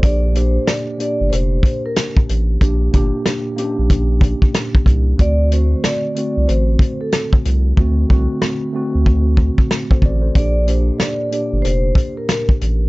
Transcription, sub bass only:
X:1
M:4/4
L:1/16
Q:"Swing 16ths" 1/4=93
K:Bb
V:1 name="Sub bass" clef=bass
B,,,4 z3 G,,, F,,,2 z4 A,,,2 | B,,,2 G,,, z4 B,,,4 z3 C,,2 | D,,4 z3 C,, A,,,2 z4 C,,2 | D,,2 C,, z4 D,,4 z3 A,,,2 |
B,,,4 z3 G,,, F,,,2 z4 A,,,2 |]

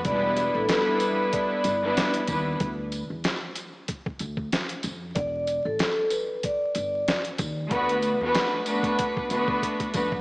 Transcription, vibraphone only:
X:1
M:4/4
L:1/16
Q:"Swing 16ths" 1/4=94
K:Em
V:1 name="Vibraphone"
d3 A3 B2 d2 d3 z3 | z16 | d3 A3 B2 d2 d3 z3 | z16 |]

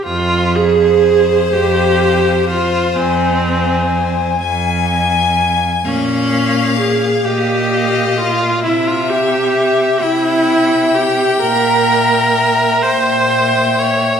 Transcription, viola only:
X:1
M:6/8
L:1/16
Q:3/8=42
K:Fm
V:1 name="Viola"
F2 A4 G4 F2 | C6 z6 | D4 A2 G4 F2 | =E F G4 E4 G2 |
B6 c4 d2 |]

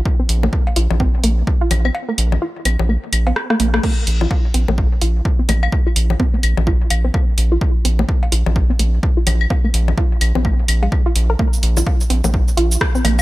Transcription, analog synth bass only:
X:1
M:4/4
L:1/16
Q:"Swing 16ths" 1/4=127
K:Cphr
V:1 name="Analog synth bass" clef=bass
z2 B,,,2 z2 B,,, B,,,2 z B,,,2 z2 B,,,2 | z2 B,,,2 z2 B,,, B,,,2 z B,,,2 z2 B,,,2 | z2 B,,,2 z2 B,,, B,,,2 z B,,,2 z2 B,,,2 | z2 B,,,2 z2 B,,, B,,,2 z B,,,2 z2 B,,,2 |
z2 B,,,2 z2 B,,, B,,,2 z B,,,2 z2 B,,,2 | z2 B,,,2 z2 B,,, B,,,2 z B,,,2 z2 B,,,2 | z2 B,,,2 z2 B,,, B,,,2 z B,,,2 z2 B,,,2 |]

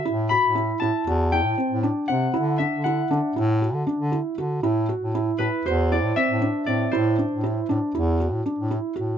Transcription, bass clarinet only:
X:1
M:9/8
L:1/16
Q:3/8=79
K:Ador
V:1 name="Bass clarinet" clef=bass
A,,3 A,,3 A,, z E,,3 A,, z A,,2 z C,2 | D,3 D,3 D, z A,,3 D, z D,2 z D,2 | A,,3 A,,3 A,, z E,,3 A,, z A,,2 z A,,2 | A,,3 A,,3 A,, z E,,3 A,, z A,,2 z A,,2 |]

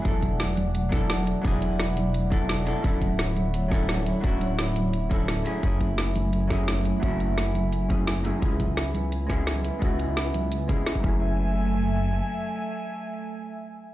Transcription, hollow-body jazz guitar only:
X:1
M:4/4
L:1/8
Q:1/4=172
K:F#m
V:1 name="Hollow-body jazz guitar"
[F,B,DEA]4- [F,B,DEA] [F,B,DEA]3 | [F,B,DEG]4- [F,B,DEG] [F,B,DEA]2 [F,B,DEA] | [F,CDEA]4- [F,CDEA] [F,CDEA]3 | [F,CDEF]4- [F,CDEF] [F,CDEA]2 [F,A,CEG] |
[F,A,CEG]4- [F,A,CEG] [F,A,CEG]3 | [F,A,CEF]4- [F,A,CEF] [F,A,CEG]2 [F,A,CEG] | [G,B,CEG]4- [G,B,CEG] [G,B,CEG]3 | [G,B,CEF]4- [G,B,CEF] [G,B,CEG]2 [F,A,CEG]- |
[F,A,CEG]8- | [F,A,CEG]8 |]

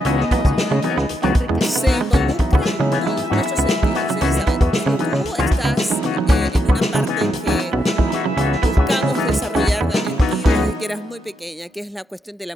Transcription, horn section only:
X:1
M:4/4
L:1/8
Q:1/4=115
K:C#m
V:1 name="Horn section"
[DGBd]6- [DGBd] z | [EGBe]8- | [EGBe]6- [EGBe] z | z4 [EGBe]4- |
[EGBe]6- [EGBe] z | [B,DGd] z6 z |]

